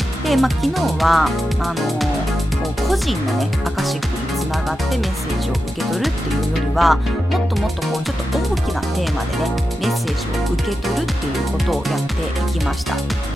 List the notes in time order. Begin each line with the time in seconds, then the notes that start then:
0.00 C2 F3 A#3 D#4 F4 A#4, kick, clap, closed hi-hat, shaker
0.13 closed hi-hat, shaker
0.25 F3 A#3 D#4 F4 A#4, open hi-hat, shaker
0.38 closed hi-hat, shaker
0.50 D#2 F3 A#3 D#4 F4 A#4, kick, closed hi-hat, shaker
0.63 closed hi-hat, shaker
0.76 D#2 F3 A#3 D#4 F4 A#4, open hi-hat, shaker
0.88 closed hi-hat, shaker
1.00 F3 A#3 D#4 F4 A#4, kick, snare, clap, closed hi-hat, shaker
1.13 A#1, closed hi-hat, shaker
1.26 A#1 G#3 A#3 C#4 F4 G#4, open hi-hat, shaker
1.39 closed hi-hat, shaker
1.51 kick, closed hi-hat, shaker
1.64 closed hi-hat, shaker
1.77 A#2 G#3 A#3 C#4 F4 G#4, open hi-hat, shaker
1.89 closed hi-hat, shaker
2.01 G#1 G#3 A#3 C#4 F4 G#4, kick, snare, clap, closed hi-hat, shaker
2.14 closed hi-hat, shaker
2.27 G#3 A#3 C#4 F4 G#4, open hi-hat, shaker
2.40 closed hi-hat, shaker
2.52 A#1 G#3 A#3 C#4 F4 G#4, kick, closed hi-hat, shaker
2.65 closed hi-hat, shaker
2.77 A#1 G#3 A#3 C#4 F4 G#4, open hi-hat, shaker
2.90 closed hi-hat, shaker
3.02 G#3 A#3 C#4 F4 G#4, kick, snare, clap, closed hi-hat, shaker
3.15 G#2, closed hi-hat, shaker
3.28 G#3 A#3 C#4 F4 G#4, open hi-hat, shaker
3.40 closed hi-hat, shaker
3.53 C#2 F3 G#3 C#4 F4 G#4, kick, closed hi-hat, shaker
3.66 closed hi-hat, shaker
3.78 C#3 F3 G#3 C#4 F4 G4, open hi-hat, shaker
3.91 closed hi-hat, shaker
4.03 C2 F3 G#3 C#4 F4 G#4, kick, snare, clap, closed hi-hat, shaker
4.16 closed hi-hat, shaker
4.28 F3 G#3 C#4 F4 G#4, open hi-hat, shaker
4.41 closed hi-hat, shaker
4.54 C#2 F3 G#3 C#4 F4 G#4, kick, closed hi-hat, shaker
4.67 closed hi-hat, shaker
4.79 C#2 F3 G#3 C#4 F4 A#4, open hi-hat, shaker
4.92 closed hi-hat, shaker
5.03 F3 G#3 C#4 F4 A#4, kick, snare, clap, closed hi-hat, shaker
5.17 B1, closed hi-hat, shaker
5.29 A#1 G#3 A#3 C#4 F4 G#4, open hi-hat, shaker
5.42 closed hi-hat, shaker
5.55 kick, closed hi-hat, shaker
5.68 closed hi-hat, shaker
5.80 A#2 G#3 A#3 C#4 F4 G#4, open hi-hat, shaker
5.93 closed hi-hat, shaker
6.04 G#1 G#3 A#3 C#4 F4 G#4, kick, snare, clap, closed hi-hat, shaker
6.18 closed hi-hat, shaker
6.30 G#3 A#3 C#4 F4 G#4, open hi-hat, shaker
6.43 closed hi-hat, shaker
6.55 A#1 G#3 A#3 C#4 F4 G#4
6.81 A#1 G#3 A#3 C#4 F4 G#4
7.06 G#3 A#3 C#4 F4 G#4
7.19 F2
7.31 G#3 A#3 C#4 F4 A#4
7.56 D#2 F3 A#3 D#4 F4 A#4, kick, closed hi-hat, shaker
7.69 closed hi-hat, shaker
7.81 D#3 F3 A#3 D#4 F4 A#4, open hi-hat, shaker
7.95 closed hi-hat, shaker
8.06 C2 F3 A#3 D#4 F4 A#4, kick, snare, clap, closed hi-hat, shaker
8.19 closed hi-hat, shaker
8.32 F3 A#3 D#4 F4 A#4, open hi-hat, shaker
8.45 closed hi-hat, shaker
8.57 D#2 F3 A#3 D#4 F4 G4, kick, closed hi-hat, shaker
8.70 closed hi-hat, shaker
8.82 D#2 F3 A#3 D#4 F4 G4, open hi-hat, shaker
8.95 closed hi-hat, shaker
9.07 F3 A#3 D#4 F4 A#4, kick, snare, clap, closed hi-hat, shaker
9.20 B1, closed hi-hat, shaker
9.33 A#1 A#3 C#4 F4 G#4 A#4, open hi-hat, shaker
9.46 closed hi-hat, shaker
9.58 kick, closed hi-hat, shaker
9.71 closed hi-hat, shaker
9.83 A#2 A#3 C#4 F4 G#4 A#4, open hi-hat, shaker
9.96 closed hi-hat, shaker
10.07 G#1 A#3 C#4 F4 G#4 A#4, kick, snare, clap, closed hi-hat, shaker
10.21 closed hi-hat, shaker
10.34 A#3 C#4 F4 G#4 A#4, open hi-hat, shaker
10.46 closed hi-hat, shaker
10.59 A#1 A#3 C#4 F4 G#4 A#4, kick, closed hi-hat, shaker
10.72 closed hi-hat, shaker
10.84 A#1 A#3 C#4 F4 G#4 A#4, open hi-hat, shaker
10.97 closed hi-hat, shaker
11.08 A#3 C#4 F4 G#4 C5, kick, snare, clap, closed hi-hat, shaker
11.22 C2, closed hi-hat, shaker
11.34 A#3 C#4 F4 G#4 A#4, open hi-hat, shaker
11.47 closed hi-hat, shaker
11.60 C#2 G#3 C#4 F4 G#4 C#5, kick, closed hi-hat, shaker
11.73 closed hi-hat, shaker
11.85 C#3 G#3 C#4 F4 G#4 C5, open hi-hat, shaker
11.98 closed hi-hat, shaker
12.09 C2 G#3 C#4 F4 G#4 C#5, kick, snare, clap, closed hi-hat, shaker
12.23 closed hi-hat, shaker
12.35 G#3 C#4 F4 G#4 C5, open hi-hat, shaker
12.48 closed hi-hat, shaker
12.61 C#2 G#3 C#4 F4 G#4 C#5, kick, closed hi-hat, shaker
12.73 closed hi-hat, shaker
12.86 C#2 G#3 C#4 F4 G#4 C#5, open hi-hat, shaker
12.98 closed hi-hat, shaker
13.10 G#3 C#4 F4 G#4 C#5, kick, snare, clap, closed hi-hat, shaker
13.24 G#1, closed hi-hat, shaker